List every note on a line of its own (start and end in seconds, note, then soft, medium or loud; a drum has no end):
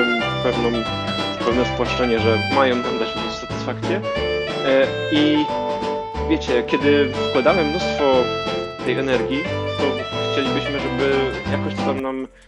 0.00 0.23 F5 loud
0.06 snare soft
0.18 0.72 C2 medium
0.18 0.40 C3 medium
0.18 0.40 E3 medium
0.18 0.40 D4 medium
0.18 0.40 G4 medium
0.18 0.75 D5 medium
0.18 brush sweep medium
0.18 kick soft
0.18 snare soft
0.51 0.63 C3 medium
0.51 0.63 E3 medium
0.51 0.70 G3 medium
0.51 0.70 C4 medium
0.51 0.71 D4 medium
0.51 0.63 D4 medium
0.51 0.71 E4 medium
0.51 0.64 G4 loud
0.51 0.71 G4 medium
0.51 kick soft
0.51 snare medium
0.51 hi-hat pedal medium
0.74 1.05 E5 medium
0.85 1.38 G1 medium
0.85 1.06 C3 medium
0.85 1.06 E3 medium
0.85 1.06 D4 medium
0.85 1.07 G4 medium
0.85 mid tom medium
1.06 1.36 E5 medium
1.06 mid tom medium
1.18 1.29 C3 medium
1.18 1.29 E3 medium
1.18 1.30 D4 medium
1.18 1.30 G4 medium
1.18 snare medium
1.18 hi-hat pedal medium
1.39 1.52 C#5 medium
1.39 snare medium
1.51 2.04 C2 medium
1.51 1.72 C3 medium
1.51 1.72 G3 medium
1.51 1.72 C4 medium
1.51 1.73 E4 medium
1.51 1.73 G4 medium
1.51 1.84 D5 medium
1.51 brush sweep soft
1.51 kick medium
1.51 snare soft
1.51 crash medium
1.84 1.95 C3 medium
1.84 1.95 G3 medium
1.84 1.96 C4 medium
1.84 1.96 E4 medium
1.84 1.96 G4 medium
1.84 2.05 E5 medium
1.84 kick soft
1.84 snare medium
1.84 hi-hat pedal soft
2.03 2.16 G5 medium
2.16 2.70 G2 medium
2.16 2.38 C3 medium
2.16 2.38 G3 medium
2.16 2.38 C4 medium
2.16 2.38 E4 medium
2.16 2.39 G4 medium
2.16 2.66 G5 medium
2.16 brush sweep soft
2.16 kick soft
2.16 snare soft
2.50 2.61 C3 medium
2.50 2.61 G3 medium
2.50 2.62 C4 medium
2.50 2.62 E4 medium
2.50 2.62 G4 medium
2.50 kick soft
2.50 snare medium
2.50 hi-hat pedal medium
2.70 3.66 E5 medium
2.70 snare soft
2.83 3.36 C#2 medium
2.83 3.04 C#3 medium
2.83 3.04 E3 medium
2.83 3.04 A3 medium
2.83 3.04 C#4 medium
2.83 3.04 A4 medium
2.83 brush sweep soft
2.83 kick soft
2.83 snare soft
3.16 3.27 C#3 medium
3.16 3.27 E3 medium
3.16 3.28 A3 medium
3.16 3.28 C#4 medium
3.16 3.28 A4 medium
3.16 kick soft
3.16 snare medium
3.16 hi-hat pedal medium
3.49 4.02 A2 medium
3.49 3.70 C#3 medium
3.49 3.70 E3 medium
3.49 3.70 A3 medium
3.49 3.70 C#4 soft
3.49 3.71 A4 medium
3.49 brush sweep medium
3.49 kick soft
3.49 snare soft
3.82 3.93 C#3 medium
3.82 3.93 E3 medium
3.82 3.94 A3 medium
3.82 3.94 C#4 medium
3.82 3.94 A4 medium
3.82 kick soft
3.82 snare medium
3.82 hi-hat pedal medium
4.03 4.16 C#5 medium
4.03 snare soft
4.15 4.68 D2 loud
4.15 4.36 D3 medium
4.15 4.36 F3 medium
4.15 4.36 C4 medium
4.15 4.36 D4 medium
4.15 4.36 A4 medium
4.15 4.49 D5 medium
4.15 brush sweep soft
4.15 kick soft
4.15 snare soft
4.47 4.60 D3 medium
4.47 4.60 F3 medium
4.47 4.60 C4 medium
4.47 4.60 D4 medium
4.47 4.60 A4 medium
4.47 4.70 E5 loud
4.47 kick soft
4.47 snare medium
4.47 hi-hat pedal medium
4.68 4.79 C5 medium
4.68 snare soft
4.80 5.35 A1 medium
4.80 5.02 D3 medium
4.80 5.02 F3 medium
4.80 5.03 C4 medium
4.80 5.03 D4 medium
4.80 5.03 A4 medium
4.80 5.36 C5 loud
4.80 brush sweep medium
4.80 kick soft
4.80 snare soft
5.15 5.26 D3 medium
5.15 5.26 F3 medium
5.15 5.26 C4 medium
5.15 5.26 D4 medium
5.15 5.26 A4 medium
5.15 kick soft
5.15 snare medium
5.15 hi-hat pedal medium
5.34 6.34 A4 medium
5.34 snare soft
5.48 6.01 G1 medium
5.48 5.68 G3 medium
5.48 5.69 B3 medium
5.48 5.69 D4 medium
5.48 5.69 A4 medium
5.48 brush sweep soft
5.48 kick soft
5.48 snare soft
5.69 snare medium
5.80 5.91 G3 medium
5.80 5.92 B3 medium
5.80 5.92 D4 medium
5.80 5.92 A4 medium
5.80 kick soft
5.80 snare medium
5.80 hi-hat pedal medium
6.13 6.67 D2 medium
6.13 6.34 G3 medium
6.13 6.35 B3 medium
6.13 6.35 D4 medium
6.13 6.35 A4 medium
6.13 brush sweep soft
6.13 kick soft
6.13 snare soft
6.47 6.58 G3 medium
6.47 6.58 B3 medium
6.47 6.58 D4 medium
6.47 6.58 A4 medium
6.47 kick soft
6.47 snare medium
6.47 hi-hat pedal medium
6.68 6.80 B4 medium
6.68 snare soft
6.80 7.33 G1 medium
6.80 7.01 G3 medium
6.80 7.01 A3 medium
6.80 7.01 D4 medium
6.80 7.01 A4 medium
6.80 7.12 D5 medium
6.80 brush sweep soft
6.80 kick soft
6.80 snare soft
7.13 7.24 G3 medium
7.13 7.24 A3 medium
7.13 7.24 D4 medium
7.13 7.25 A4 medium
7.13 7.36 E5 medium
7.13 kick soft
7.13 snare medium
7.13 hi-hat pedal medium
7.33 7.47 G5 medium
7.33 snare soft
7.46 7.99 D2 medium
7.46 7.67 G3 medium
7.46 7.67 A3 medium
7.46 7.67 D4 medium
7.46 7.68 A4 medium
7.46 8.00 G5 loud
7.46 brush sweep soft
7.46 kick soft
7.46 snare soft
7.79 7.90 G3 medium
7.79 7.90 A3 medium
7.79 7.91 D4 medium
7.79 7.91 A4 medium
7.79 kick soft
7.79 snare medium
7.79 hi-hat pedal medium
7.99 8.99 E5 loud
8.12 8.66 F1 medium
8.12 8.33 F3 medium
8.12 8.34 C4 medium
8.12 8.34 E4 medium
8.12 8.34 A4 medium
8.12 brush sweep soft
8.12 kick soft
8.12 snare soft
8.45 8.57 F3 medium
8.45 8.57 C4 medium
8.45 8.57 E4 medium
8.45 8.57 A4 medium
8.45 kick soft
8.45 snare medium
8.45 hi-hat pedal soft
8.79 9.32 C2 medium
8.79 9.00 F3 soft
8.79 9.00 C4 medium
8.79 9.00 E4 medium
8.79 9.00 A4 medium
8.79 brush sweep soft
8.79 kick soft
8.79 snare soft
9.11 9.23 F3 medium
9.11 9.23 C4 medium
9.11 9.23 E4 medium
9.11 9.23 A4 medium
9.11 kick soft
9.11 snare medium
9.11 hi-hat pedal medium
9.31 9.46 C5 medium
9.31 snare soft
9.44 9.98 G1 medium
9.44 9.66 G3 medium
9.44 9.66 B3 medium
9.44 9.66 D4 medium
9.44 9.66 A4 medium
9.44 9.65 D5 medium
9.44 brush sweep soft
9.44 kick soft
9.44 snare soft
9.66 10.01 D5 medium
9.78 9.89 G3 medium
9.78 9.89 B3 medium
9.78 9.90 D4 medium
9.78 9.90 A4 medium
9.78 kick soft
9.78 snare medium
9.78 hi-hat pedal medium
9.99 10.67 E5 medium
10.11 10.40 A1 medium
10.11 10.32 G3 medium
10.11 10.32 B3 medium
10.11 10.33 D4 medium
10.11 10.33 A4 medium
10.11 brush sweep soft
10.11 kick soft
10.11 snare soft
10.44 10.73 B1 medium
10.44 10.56 G3 medium
10.44 10.56 B3 medium
10.44 10.56 D4 medium
10.44 10.56 A4 medium
10.44 kick soft
10.44 snare medium
10.44 hi-hat pedal medium
10.65 10.80 D5 medium
10.65 snare soft
10.78 11.31 C2 medium
10.78 10.99 C3 medium
10.78 10.99 G3 medium
10.78 10.99 B3 medium
10.78 10.99 E4 medium
10.78 10.99 G4 medium
10.78 11.78 C5 medium
10.78 brush sweep soft
10.78 kick soft
10.78 snare soft
10.98 snare medium
11.11 11.22 C3 medium
11.11 11.23 G3 medium
11.11 11.23 B3 medium
11.11 11.23 E4 medium
11.11 11.23 G4 medium
11.11 kick soft
11.11 snare medium
11.11 hi-hat pedal medium
11.32 snare soft
11.44 11.97 G2 medium
11.44 11.65 C3 medium
11.44 11.65 G3 medium
11.44 11.65 B3 medium
11.44 11.65 E4 medium
11.44 11.65 G4 medium
11.44 brush sweep soft
11.44 kick soft
11.44 snare soft
11.77 11.88 C3 medium
11.77 11.88 G3 medium
11.77 11.89 B3 medium
11.77 11.89 E4 medium
11.77 11.89 G4 medium
11.77 kick soft
11.77 snare medium
11.77 hi-hat pedal medium